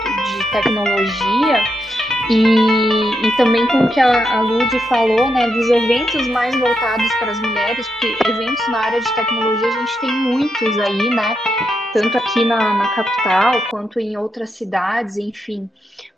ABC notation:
X:1
M:5/4
L:1/16
Q:1/4=131
K:Dm
V:1 name="Clean electric guitar"
=B c2 d c d2 f e d B2 A c d2 B d B A- | A c =B A2 d B c B2 d B f2 d B A B2 A | A c2 d c d2 f e d B2 A c d2 c d B A- | A c B A2 d B c A2 c A e2 d B A B2 A |
A d A2 c B2 A c2 B G A d c2 d e d B | A =B G2 z d B G d2 B2 G2 B A B c d B |]